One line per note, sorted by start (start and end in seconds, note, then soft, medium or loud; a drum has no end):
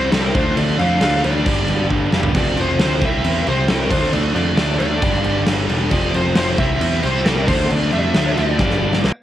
0.00 0.11 C3 medium
0.00 0.12 C3 medium
0.00 0.11 G3 loud
0.00 0.13 G3 medium
0.00 0.12 C4 loud
0.00 0.13 C4 medium
0.00 0.12 E4 loud
0.00 0.33 E4 medium
0.00 0.11 C5 medium
0.00 0.32 C5 medium
0.00 0.33 G5 medium
0.12 0.31 C2 loud
0.12 0.34 C3 loud
0.12 0.34 G3 loud
0.12 0.34 C4 loud
0.12 0.34 E4 medium
0.12 0.21 A4 medium
0.12 snare loud
0.12 crash medium
0.22 0.34 A#4 medium
0.34 0.54 D2 medium
0.34 0.56 D3 loud
0.34 1.00 F3 loud
0.34 0.57 A3 loud
0.34 0.57 D4 loud
0.34 1.45 F4 medium
0.34 0.57 C5 loud
0.34 1.45 D5 medium
0.34 1.45 A5 medium
0.34 kick loud
0.34 crash medium
0.57 0.76 D2 medium
0.57 0.78 D3 loud
0.57 0.80 A3 loud
0.57 0.80 D4 loud
0.57 0.78 D5 loud
0.57 crash medium
0.79 0.98 F2 medium
0.79 1.01 D3 medium
0.79 1.02 A3 medium
0.79 1.03 D4 loud
0.79 1.24 F5 loud
0.79 crash medium
1.01 1.21 D2 loud
1.01 1.24 D3 loud
1.01 1.45 F3 medium
1.01 1.25 A3 loud
1.01 1.25 D4 loud
1.01 snare loud
1.01 crash medium
1.24 1.43 D2 medium
1.24 1.45 D3 medium
1.24 1.46 A3 medium
1.24 1.46 D4 loud
1.24 1.87 D5 medium
1.24 crash medium
1.46 1.65 G1 medium
1.46 1.68 G2 loud
1.46 1.69 D3 loud
1.46 1.70 G3 loud
1.46 2.12 A#3 loud
1.46 2.12 D4 loud
1.46 2.34 G4 medium
1.46 2.34 D5 medium
1.46 2.34 A#5 medium
1.46 kick loud
1.46 crash medium
1.68 1.88 G1 medium
1.68 1.90 G2 medium
1.68 1.91 D3 medium
1.68 1.92 G3 medium
1.68 crash medium
1.90 2.10 G1 medium
1.90 2.12 G2 loud
1.90 2.13 D3 loud
1.90 2.13 G3 loud
1.90 kick medium
2.12 2.32 F1 medium
2.12 2.34 G2 medium
2.12 2.34 D3 medium
2.12 2.34 G3 medium
2.12 2.34 A#3 medium
2.12 2.34 D4 medium
2.12 snare medium
2.23 floor tom medium
2.33 2.54 F1 loud
2.33 2.55 F2 loud
2.33 2.56 C3 loud
2.33 2.57 F3 loud
2.33 3.01 A3 loud
2.33 3.01 C4 medium
2.33 3.01 F4 medium
2.33 3.89 C5 medium
2.33 3.01 A5 medium
2.33 kick loud
2.33 crash loud
2.38 2.59 D5 loud
2.57 2.77 F1 medium
2.57 2.78 F2 medium
2.57 2.79 C3 medium
2.57 2.79 F3 loud
2.57 2.81 C5 medium
2.57 crash medium
2.79 2.99 D2 loud
2.79 3.01 F2 loud
2.79 3.00 C3 loud
2.79 3.01 F3 loud
2.79 3.04 C5 loud
2.79 snare loud
2.79 crash medium
3.02 3.21 C2 medium
3.02 3.23 C3 medium
3.02 3.23 G3 loud
3.02 3.24 C4 loud
3.02 3.90 E4 medium
3.02 3.69 E4 medium
3.02 3.45 E5 loud
3.02 3.90 G5 medium
3.02 kick loud
3.02 crash medium
3.24 3.43 E2 loud
3.24 3.45 C3 loud
3.24 3.45 G3 loud
3.24 3.46 C4 loud
3.24 crash medium
3.46 3.66 C2 medium
3.46 3.68 C3 medium
3.46 3.68 G3 medium
3.46 3.68 C4 loud
3.46 3.69 C5 loud
3.46 crash medium
3.69 3.88 C2 loud
3.69 3.90 C3 loud
3.69 3.90 G3 loud
3.69 3.90 C4 loud
3.69 3.90 E4 medium
3.69 3.80 A4 medium
3.69 snare loud
3.69 crash medium
3.80 3.91 A#4 medium
3.90 4.10 D2 medium
3.90 4.11 D3 loud
3.90 4.57 F3 medium
3.90 4.12 A3 loud
3.90 4.12 D4 loud
3.90 5.01 F4 medium
3.90 4.14 C5 loud
3.90 5.90 D5 medium
3.90 5.01 A5 medium
3.90 kick loud
3.90 crash loud
4.12 4.32 D2 loud
4.12 4.34 D3 loud
4.12 4.34 A3 medium
4.12 4.35 D4 loud
4.12 4.19 D5 loud
4.12 crash medium
4.35 4.54 F2 medium
4.35 4.56 D3 medium
4.35 4.56 A3 medium
4.35 4.57 D4 medium
4.35 4.78 D5 loud
4.35 crash medium
4.57 4.77 D2 loud
4.57 4.79 D3 loud
4.57 5.02 F3 medium
4.57 4.79 A3 loud
4.57 4.81 D4 loud
4.57 snare loud
4.57 crash medium
4.79 4.99 D2 loud
4.79 5.01 D3 medium
4.79 5.01 A3 medium
4.79 5.02 D4 medium
4.79 5.42 D5 medium
4.79 crash medium
5.02 5.21 G1 loud
5.02 5.24 G2 loud
5.02 5.25 D3 loud
5.02 5.26 G3 loud
5.02 5.68 A#3 loud
5.02 5.67 D4 loud
5.02 5.90 G4 medium
5.02 5.91 A#5 medium
5.02 kick loud
5.02 crash medium
5.14 snare soft
5.24 5.44 G1 medium
5.24 5.46 G2 medium
5.24 5.47 D3 medium
5.24 5.47 G3 medium
5.24 crash medium
5.47 5.66 G1 loud
5.47 5.68 G2 medium
5.47 5.70 D3 loud
5.47 5.70 G3 loud
5.47 snare loud
5.47 crash medium
5.69 5.89 E1 medium
5.69 5.90 G2 medium
5.69 5.91 D3 medium
5.69 5.91 G3 medium
5.69 5.90 A#3 medium
5.69 5.90 D4 medium
5.69 crash medium
5.91 6.11 F1 medium
5.91 6.13 F2 medium
5.91 6.14 C3 loud
5.91 6.14 F3 loud
5.91 6.58 A3 medium
5.91 6.58 C4 medium
5.91 6.58 F4 medium
5.91 6.58 C5 medium
5.91 6.14 D5 loud
5.91 6.58 A5 medium
5.91 kick loud
5.91 crash medium
6.14 6.34 F1 medium
6.14 6.36 F2 loud
6.14 6.36 C3 medium
6.14 6.37 F3 medium
6.14 6.35 C5 loud
6.14 crash medium
6.36 6.55 F1 loud
6.36 6.58 F2 loud
6.36 6.58 C3 loud
6.36 6.58 F3 loud
6.36 6.57 C5 loud
6.36 snare loud
6.36 crash medium
6.58 6.78 C2 medium
6.58 6.79 C3 loud
6.58 6.80 G3 loud
6.58 6.80 C4 loud
6.58 7.47 E4 medium
6.58 7.24 E4 loud
6.58 7.47 C5 medium
6.58 7.04 E5 loud
6.58 7.47 G5 medium
6.58 kick loud
6.58 crash medium
6.80 7.00 E2 loud
6.80 7.02 C3 loud
6.80 7.03 G3 loud
6.80 7.03 C4 loud
6.80 crash medium
7.03 7.23 C2 medium
7.03 7.24 C3 medium
7.03 7.25 G3 medium
7.03 7.25 C4 medium
7.03 7.25 C5 loud
7.03 crash medium
7.25 7.45 C2 loud
7.25 7.46 C3 loud
7.25 7.47 G3 loud
7.25 7.47 C4 loud
7.25 7.48 E4 medium
7.25 7.36 A4 medium
7.25 snare loud
7.25 crash medium
7.36 7.47 A#4 medium
7.47 7.67 D2 medium
7.47 7.69 D3 loud
7.47 8.13 F3 medium
7.47 7.69 A3 loud
7.47 7.70 D4 loud
7.47 8.59 F4 medium
7.47 7.71 C5 loud
7.47 9.03 D5 medium
7.47 8.59 A5 medium
7.47 kick loud
7.47 crash loud
7.70 7.90 D2 loud
7.70 7.91 D3 medium
7.70 7.92 A3 loud
7.70 7.92 D4 loud
7.70 7.92 D5 loud
7.70 crash medium
7.92 8.12 F2 medium
7.92 8.13 D3 medium
7.92 8.13 A3 medium
7.92 8.14 D4 loud
7.92 8.34 E5 loud
7.92 crash medium
8.14 8.34 D2 medium
8.14 8.35 D3 loud
8.14 8.58 F3 medium
8.14 8.36 A3 loud
8.14 8.37 D4 loud
8.14 snare loud
8.14 crash medium
8.36 8.56 D2 medium
8.36 8.57 D3 medium
8.36 8.58 A3 medium
8.36 8.58 D4 loud
8.36 9.00 D5 medium
8.36 crash medium
8.58 8.78 G1 loud
8.58 8.80 G2 loud
8.58 8.80 D3 loud
8.58 8.81 G3 loud
8.58 9.03 A#3 loud
8.58 9.03 G4 medium
8.58 9.03 A#5 medium
8.58 kick loud
8.58 snare medium
8.62 9.04 D4 loud
8.70 snare medium
8.81 9.01 G1 medium
8.81 9.02 G2 medium
8.81 9.02 D3 medium
8.81 9.03 G3 medium
8.93 snare medium
9.03 9.13 C2 loud
9.03 9.13 C3 medium
9.03 9.13 G3 loud
9.03 9.13 C4 loud
9.03 9.13 E4 loud
9.03 9.13 G4 medium
9.03 9.13 E5 medium
9.03 9.13 C6 medium
9.03 snare loud